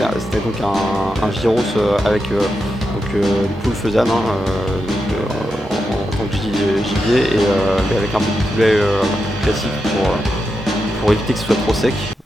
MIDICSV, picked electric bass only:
0, 0, Header, 1, 2, 480
1, 0, Start_track
1, 0, Tempo, 414079
1, 370, Time_signature, 4, 2, 24, 8
1, 14063, End_track
2, 0, Start_track
2, 0, Title_t, "Picked electric bass"
2, 0, Program_c, 0, 34
2, 128, Note_on_c, 0, 35, 77
2, 377, Note_off_c, 0, 35, 0
2, 377, Note_on_c, 0, 33, 84
2, 536, Note_off_c, 0, 33, 0
2, 611, Note_on_c, 0, 33, 82
2, 772, Note_off_c, 0, 33, 0
2, 857, Note_on_c, 0, 33, 79
2, 1016, Note_off_c, 0, 33, 0
2, 1094, Note_on_c, 0, 33, 87
2, 1254, Note_off_c, 0, 33, 0
2, 1348, Note_on_c, 0, 38, 91
2, 1504, Note_off_c, 0, 38, 0
2, 1583, Note_on_c, 0, 38, 85
2, 1741, Note_off_c, 0, 38, 0
2, 1819, Note_on_c, 0, 38, 89
2, 1978, Note_off_c, 0, 38, 0
2, 2050, Note_on_c, 0, 35, 82
2, 2213, Note_off_c, 0, 35, 0
2, 2309, Note_on_c, 0, 36, 89
2, 2466, Note_off_c, 0, 36, 0
2, 2541, Note_on_c, 0, 36, 87
2, 2701, Note_off_c, 0, 36, 0
2, 2780, Note_on_c, 0, 36, 80
2, 2940, Note_off_c, 0, 36, 0
2, 3021, Note_on_c, 0, 36, 94
2, 3181, Note_off_c, 0, 36, 0
2, 3265, Note_on_c, 0, 36, 89
2, 3424, Note_off_c, 0, 36, 0
2, 3502, Note_on_c, 0, 36, 91
2, 3662, Note_off_c, 0, 36, 0
2, 3753, Note_on_c, 0, 36, 93
2, 3910, Note_off_c, 0, 36, 0
2, 3988, Note_on_c, 0, 30, 87
2, 4147, Note_off_c, 0, 30, 0
2, 4216, Note_on_c, 0, 31, 87
2, 4379, Note_off_c, 0, 31, 0
2, 4473, Note_on_c, 0, 31, 83
2, 4631, Note_off_c, 0, 31, 0
2, 4697, Note_on_c, 0, 31, 82
2, 4860, Note_off_c, 0, 31, 0
2, 4938, Note_on_c, 0, 31, 88
2, 5101, Note_off_c, 0, 31, 0
2, 5172, Note_on_c, 0, 31, 91
2, 5337, Note_off_c, 0, 31, 0
2, 5417, Note_on_c, 0, 31, 82
2, 5581, Note_off_c, 0, 31, 0
2, 5653, Note_on_c, 0, 36, 88
2, 5818, Note_off_c, 0, 36, 0
2, 5899, Note_on_c, 0, 38, 82
2, 6062, Note_off_c, 0, 38, 0
2, 6141, Note_on_c, 0, 38, 85
2, 6303, Note_off_c, 0, 38, 0
2, 6377, Note_on_c, 0, 38, 86
2, 6541, Note_off_c, 0, 38, 0
2, 6617, Note_on_c, 0, 38, 85
2, 6781, Note_off_c, 0, 38, 0
2, 6862, Note_on_c, 0, 30, 86
2, 7024, Note_off_c, 0, 30, 0
2, 7104, Note_on_c, 0, 31, 90
2, 7266, Note_off_c, 0, 31, 0
2, 7347, Note_on_c, 0, 31, 84
2, 7508, Note_off_c, 0, 31, 0
2, 7571, Note_on_c, 0, 31, 84
2, 7737, Note_off_c, 0, 31, 0
2, 7803, Note_on_c, 0, 31, 79
2, 8068, Note_off_c, 0, 31, 0
2, 8068, Note_on_c, 0, 33, 89
2, 8235, Note_off_c, 0, 33, 0
2, 8292, Note_on_c, 0, 33, 91
2, 8464, Note_off_c, 0, 33, 0
2, 8527, Note_on_c, 0, 33, 84
2, 8701, Note_off_c, 0, 33, 0
2, 8773, Note_on_c, 0, 33, 96
2, 8945, Note_off_c, 0, 33, 0
2, 9025, Note_on_c, 0, 33, 94
2, 9193, Note_off_c, 0, 33, 0
2, 9257, Note_on_c, 0, 33, 95
2, 9427, Note_off_c, 0, 33, 0
2, 9496, Note_on_c, 0, 30, 91
2, 9740, Note_off_c, 0, 30, 0
2, 9740, Note_on_c, 0, 31, 91
2, 9908, Note_off_c, 0, 31, 0
2, 9966, Note_on_c, 0, 31, 94
2, 10138, Note_off_c, 0, 31, 0
2, 10213, Note_on_c, 0, 31, 98
2, 10383, Note_off_c, 0, 31, 0
2, 10463, Note_on_c, 0, 31, 84
2, 10629, Note_off_c, 0, 31, 0
2, 10696, Note_on_c, 0, 31, 94
2, 10864, Note_off_c, 0, 31, 0
2, 10930, Note_on_c, 0, 38, 97
2, 11100, Note_off_c, 0, 38, 0
2, 11164, Note_on_c, 0, 38, 90
2, 11335, Note_off_c, 0, 38, 0
2, 11425, Note_on_c, 0, 38, 100
2, 11589, Note_off_c, 0, 38, 0
2, 11645, Note_on_c, 0, 38, 93
2, 11815, Note_off_c, 0, 38, 0
2, 11890, Note_on_c, 0, 33, 96
2, 12058, Note_off_c, 0, 33, 0
2, 12132, Note_on_c, 0, 33, 97
2, 12299, Note_off_c, 0, 33, 0
2, 12373, Note_on_c, 0, 33, 89
2, 12539, Note_off_c, 0, 33, 0
2, 12605, Note_on_c, 0, 33, 98
2, 12774, Note_off_c, 0, 33, 0
2, 12841, Note_on_c, 0, 33, 99
2, 13011, Note_off_c, 0, 33, 0
2, 13077, Note_on_c, 0, 33, 96
2, 13248, Note_off_c, 0, 33, 0
2, 13312, Note_on_c, 0, 33, 102
2, 13556, Note_on_c, 0, 31, 85
2, 13573, Note_off_c, 0, 33, 0
2, 13726, Note_off_c, 0, 31, 0
2, 13797, Note_on_c, 0, 31, 96
2, 13967, Note_off_c, 0, 31, 0
2, 14063, End_track
0, 0, End_of_file